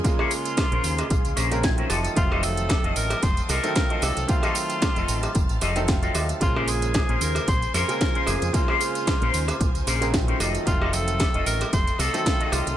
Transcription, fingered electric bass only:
0.72 0.79 A#1 medium
0.84 1.01 D#2 medium
1.11 1.19 A#1 medium
1.25 1.32 C#2 medium
1.37 1.83 A#1 medium
1.90 2.07 F1 medium
2.17 2.75 F1 loud
2.84 2.92 F1 medium
2.96 3.13 A1 medium
3.23 3.40 F1 medium
3.49 3.58 C2 loud
4.03 4.11 C2 loud
4.17 4.24 C2 medium
4.97 5.04 F1 medium
5.09 5.26 A1 medium
5.35 5.44 F1 medium
5.50 5.57 A1 medium
5.62 6.07 F1 medium
6.15 6.32 D#2 medium
6.42 7.00 A#1 loud
7.09 7.16 A#1 medium
7.21 7.38 D#2 medium
7.48 7.65 A#1 medium
7.74 7.83 F2 loud
8.27 8.36 F1 loud
8.42 8.49 F2 medium
9.22 9.29 A#1 medium
9.34 9.51 D#2 medium
9.61 9.69 A#1 medium
9.75 9.82 C#2 medium
9.87 10.32 A#1 medium
10.40 10.57 F1 medium
10.67 11.25 F1 loud
11.34 11.41 F1 medium
11.46 11.63 A1 medium
11.73 11.90 F1 medium
11.99 12.08 C2 loud
12.52 12.61 C2 loud
12.67 12.74 C2 medium

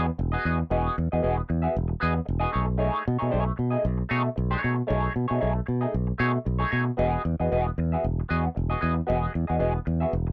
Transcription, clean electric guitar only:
0.06 muted clean electric guitar stroke soft
0.18 muted clean electric guitar stroke soft
0.32 0.44 B3 medium
0.32 0.44 F#4 medium
0.32 0.45 G#4 medium
0.32 0.45 D#5 medium
0.45 0.59 B3 medium
0.45 0.59 F#4 medium
0.45 0.59 G#4 medium
0.45 0.58 D#5 medium
0.59 muted clean electric guitar stroke soft
0.70 0.95 B3 medium
0.70 0.95 F#4 medium
0.70 0.95 G#4 medium
0.70 0.95 D#5 medium
0.97 muted clean electric guitar stroke soft
1.12 1.21 B3 medium
1.12 1.22 F#4 medium
1.12 1.22 G#4 medium
1.12 1.23 D#5 medium
1.22 1.41 B3 medium
1.22 1.37 F#4 medium
1.22 1.37 G#4 medium
1.22 1.36 D#5 medium
1.38 muted clean electric guitar stroke soft
1.49 muted clean electric guitar stroke medium
1.62 1.76 B3 soft
1.62 1.75 F#4 soft
1.62 1.75 G#4 medium
1.62 1.75 E5 medium
1.88 muted clean electric guitar stroke soft
2.00 2.19 B3 medium
2.00 2.15 F#4 medium
2.00 2.14 G#4 medium
2.00 2.14 D#5 medium
2.15 muted clean electric guitar stroke soft
2.25 muted clean electric guitar stroke soft
2.40 2.52 B3 medium
2.40 2.52 F#4 medium
2.40 2.52 G#4 medium
2.40 2.53 D#5 medium
2.52 2.68 A3 medium
2.52 2.67 D#4 medium
2.52 2.66 G#4 medium
2.52 2.65 C#5 medium
2.67 muted clean electric guitar stroke soft
2.78 3.03 A3 medium
2.78 3.03 D#4 medium
2.78 3.04 G#4 medium
2.78 3.04 C#5 medium
3.04 muted clean electric guitar stroke soft
3.19 3.29 A3 soft
3.19 3.30 D#4 medium
3.19 3.30 G#4 medium
3.19 3.31 C#5 medium
3.30 3.52 A3 medium
3.30 3.45 D#4 medium
3.30 3.45 G#4 medium
3.30 3.44 C#5 medium
3.45 muted clean electric guitar stroke soft
3.56 muted clean electric guitar stroke soft
3.71 3.85 A3 soft
3.71 3.84 D#4 soft
3.71 3.84 G#4 medium
3.71 3.84 D#5 medium
3.98 muted clean electric guitar stroke soft
4.09 4.28 A3 medium
4.09 4.24 D#4 medium
4.09 4.23 G#4 medium
4.09 4.22 C#5 loud
4.24 muted clean electric guitar stroke soft
4.36 muted clean electric guitar stroke soft
4.51 4.60 A3 medium
4.51 4.61 D#4 medium
4.51 4.62 G#4 medium
4.51 4.62 C#5 medium
4.61 4.77 A3 medium
4.61 4.76 D#4 medium
4.61 4.75 G#4 medium
4.61 4.75 C#5 medium
4.76 muted clean electric guitar stroke soft
4.87 5.13 A3 medium
4.87 5.13 D#4 medium
4.87 5.13 G#4 medium
4.87 5.13 C#5 medium
5.14 muted clean electric guitar stroke soft
5.28 5.39 A3 soft
5.28 5.39 D#4 medium
5.28 5.40 G#4 medium
5.28 5.40 C#5 medium
5.40 5.59 A3 medium
5.40 5.54 D#4 medium
5.40 5.53 G#4 medium
5.40 5.53 C#5 medium
5.54 muted clean electric guitar stroke soft
5.66 muted clean electric guitar stroke soft
5.81 5.94 A3 soft
5.81 5.94 D#4 soft
5.81 5.94 G#4 soft
5.81 5.94 D#5 medium
6.07 muted clean electric guitar stroke soft
6.18 6.37 A3 medium
6.18 6.33 D#4 medium
6.18 6.33 G#4 medium
6.18 6.32 C#5 loud
6.33 muted clean electric guitar stroke soft
6.45 muted clean electric guitar stroke soft
6.59 6.69 A3 medium
6.59 6.69 D#4 medium
6.59 6.70 G#4 medium
6.59 6.71 C#5 medium
6.70 6.86 A3 medium
6.70 6.86 D#4 medium
6.70 6.85 G#4 medium
6.70 6.84 C#5 medium
6.86 muted clean electric guitar stroke soft
6.97 7.22 B3 medium
6.97 7.23 F#4 medium
6.97 7.23 G#4 medium
6.97 7.23 D#5 medium
7.23 muted clean electric guitar stroke soft
7.40 7.50 B3 soft
7.40 7.50 F#4 medium
7.40 7.51 G#4 medium
7.40 7.52 D#5 medium
7.51 7.69 B3 medium
7.51 7.67 F#4 medium
7.51 7.66 G#4 medium
7.51 7.65 D#5 medium
7.67 muted clean electric guitar stroke soft
7.78 muted clean electric guitar stroke soft
7.92 8.05 B3 soft
7.92 8.05 F#4 soft
7.92 8.05 G#4 medium
7.92 8.04 E5 soft
8.20 muted clean electric guitar stroke soft
8.29 8.48 B3 medium
8.29 8.46 F#4 medium
8.29 8.45 G#4 medium
8.29 8.44 D#5 medium
8.45 muted clean electric guitar stroke soft
8.55 muted clean electric guitar stroke soft
8.70 8.79 B3 medium
8.70 8.80 F#4 medium
8.70 8.80 G#4 medium
8.70 8.81 D#5 medium
8.80 8.96 B3 medium
8.80 8.96 F#4 medium
8.80 8.95 G#4 medium
8.80 8.94 D#5 medium
8.96 muted clean electric guitar stroke soft
9.07 9.31 B3 medium
9.07 9.32 F#4 medium
9.07 9.33 G#4 medium
9.07 9.33 D#5 medium
9.32 muted clean electric guitar stroke soft
9.47 9.58 B3 soft
9.47 9.58 F#4 soft
9.47 9.59 G#4 medium
9.47 9.60 D#5 medium
9.59 9.78 B3 medium
9.59 9.74 F#4 medium
9.59 9.74 G#4 medium
9.59 9.73 D#5 medium
9.74 muted clean electric guitar stroke soft
9.85 muted clean electric guitar stroke soft
10.00 10.14 B3 soft
10.00 10.14 F#4 medium
10.00 10.13 G#4 soft
10.00 10.13 E5 medium
10.27 muted clean electric guitar stroke soft

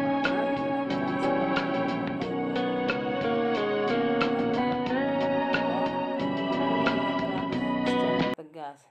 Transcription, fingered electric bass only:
0.24 0.49 B1 medium
0.57 0.70 F#1 medium
0.89 1.15 G1 medium
1.22 muted fingered electric bass stroke soft
1.41 1.53 B1 medium
1.73 1.85 A#1 medium
1.89 2.14 A#1 medium
2.22 2.88 B1 loud
2.88 3.13 C#2 medium
3.21 3.35 G#1 medium
4.39 4.54 A#1 medium
4.54 4.79 G1 medium
4.87 5.38 G#1 loud
5.53 5.79 A#1 medium
5.86 6.00 F#1 medium
6.19 6.33 G1 medium
6.37 6.49 B1 medium
6.70 6.82 A#1 medium
6.86 7.00 B1 medium
7.19 7.45 A#1 medium
7.53 8.18 B1 medium
8.18 8.34 C#2 medium

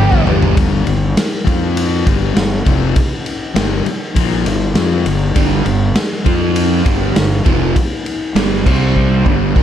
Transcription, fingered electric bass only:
0.00 0.23 G1 medium
0.27 0.53 G1 loud
0.57 0.85 G1 medium
0.87 1.15 G1 medium
1.47 2.03 F2 medium
2.07 2.34 G1 medium
2.36 2.64 G1 medium
2.66 2.94 F1 medium
3.55 3.84 G1 medium
3.86 muted fingered electric bass stroke soft
4.16 4.44 A#1 medium
4.46 4.74 G1 medium
4.75 5.04 F2 medium
5.05 5.34 G1 medium
5.36 5.64 G1 medium
5.66 5.94 G1 medium
6.26 6.82 F2 loud
6.86 7.14 G1 loud
7.15 7.44 G1 medium
7.46 7.74 F1 medium
8.35 8.64 G1 medium
8.66 9.22 C2 medium
9.26 9.54 G1 loud
9.56 9.63 A#1 medium

